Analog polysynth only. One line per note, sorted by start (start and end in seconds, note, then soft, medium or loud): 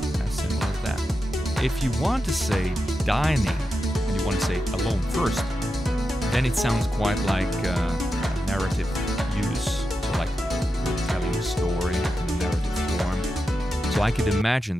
3.95 4.05 A2 medium
3.95 4.05 E3 medium
3.95 4.05 B3 medium
3.95 4.05 C#4 medium
3.95 4.05 A4 medium
4.31 4.47 A2 loud
4.31 4.47 E3 medium
4.31 4.47 B3 medium
4.31 4.47 C#4 medium
4.31 4.47 A4 loud
4.79 5.12 A2 medium
4.79 5.11 E3 medium
4.79 5.11 B3 medium
4.79 5.11 C#4 medium
4.79 5.11 A4 medium
5.14 5.30 A2 loud
5.14 5.30 E3 medium
5.14 5.30 B3 medium
5.14 5.30 C#4 medium
5.14 5.30 A4 loud
5.50 5.66 A2 medium
5.50 5.66 E3 medium
5.50 5.66 B3 medium
5.50 5.66 C#4 medium
5.50 5.66 A4 medium
5.86 5.96 A2 medium
5.86 5.96 E3 medium
5.86 5.96 B3 medium
5.86 5.96 C#4 medium
5.86 5.96 A4 medium
6.22 6.38 A2 medium
6.22 6.38 E3 medium
6.22 6.38 B3 medium
6.22 6.38 C#4 medium
6.22 6.38 A4 loud
6.69 7.02 A2 medium
6.69 7.02 E3 medium
6.69 7.02 B3 medium
6.69 7.02 C#4 medium
6.69 7.02 B4 medium
7.05 7.21 A2 loud
7.05 7.21 E3 medium
7.05 7.21 B3 medium
7.05 7.21 C#4 medium
7.05 7.21 A4 loud
7.41 7.57 A2 medium
7.41 7.57 E3 medium
7.41 7.57 B3 medium
7.41 7.57 C#4 medium
7.41 7.57 A4 medium
7.76 7.86 A2 medium
7.76 7.86 E3 medium
7.76 7.86 B3 medium
7.76 7.86 C#4 medium
7.76 7.86 A4 medium
8.12 8.28 A2 loud
8.12 8.28 E3 medium
8.12 8.28 B3 medium
8.12 8.28 C#4 medium
8.12 8.28 A4 loud
8.60 8.92 A2 medium
8.60 8.92 E3 medium
8.60 8.92 B3 medium
8.60 8.92 C#4 medium
8.60 8.92 A4 medium
8.95 9.11 A2 loud
8.95 9.11 E3 medium
8.95 9.11 B3 medium
8.95 9.11 C#4 loud
8.95 9.11 A4 loud
9.31 9.47 A2 medium
9.31 9.47 E3 medium
9.31 9.47 B3 medium
9.31 9.47 C#4 medium
9.31 9.47 A4 medium
9.67 9.77 A2 medium
9.67 9.77 E3 medium
9.67 9.77 B3 medium
9.67 9.77 C#4 medium
9.67 9.77 A4 medium
10.03 10.18 A2 medium
10.03 10.18 E3 medium
10.03 10.18 B3 medium
10.03 10.18 C#4 medium
10.03 10.18 A4 loud
10.50 10.83 A2 medium
10.50 10.83 E3 medium
10.50 10.83 B3 medium
10.50 10.83 C#4 medium
10.50 10.83 A4 medium
10.86 11.02 A2 loud
10.86 11.02 E3 medium
10.86 11.02 B3 medium
10.86 11.02 C#4 medium
10.86 11.02 A4 loud
11.22 11.38 A2 medium
11.22 11.38 E3 medium
11.22 11.38 B3 medium
11.22 11.38 C#4 medium
11.22 11.38 A4 medium
11.57 11.67 F#3 medium
11.57 11.67 A3 medium
11.57 11.67 D4 medium
11.57 11.67 A4 medium
11.93 12.09 F#3 medium
11.93 12.09 A3 medium
11.93 12.09 D4 medium
11.93 12.09 A4 loud
12.41 12.73 F#3 medium
12.41 12.73 A3 medium
12.41 12.73 D4 medium
12.41 12.73 A4 medium
12.76 12.92 F#3 loud
12.76 12.92 A3 medium
12.76 12.92 D4 medium
12.76 12.92 A4 loud
13.12 13.28 F#3 medium
13.12 13.28 A3 medium
13.12 13.28 D4 medium
13.12 13.28 A4 medium
13.48 13.58 F#3 medium
13.48 13.58 A3 medium
13.48 13.58 D4 medium
13.48 13.58 A4 medium
13.83 13.99 F#3 medium
13.83 13.99 A3 medium
13.83 13.99 D4 medium
13.83 13.99 A4 loud
14.31 14.41 F#3 medium
14.31 14.41 A3 medium
14.31 14.41 D4 medium
14.31 14.41 A4 medium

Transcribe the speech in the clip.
As simple as that. If you want to say dining and you want to say alone first, then it sounds quite like uh, a narrative use. So, like you're telling a story in a narrative form. So I could imagine